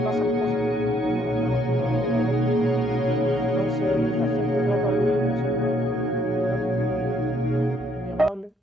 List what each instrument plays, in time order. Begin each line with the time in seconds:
Already playing: ambient pad B2 A#3 D#4 G#4 C#5 F#5
7.78 analog synth bass B1, ambient pad G#3
7.86 ambient pad C#4
8.20 felt piano D#5
8.24 ambient pad F#4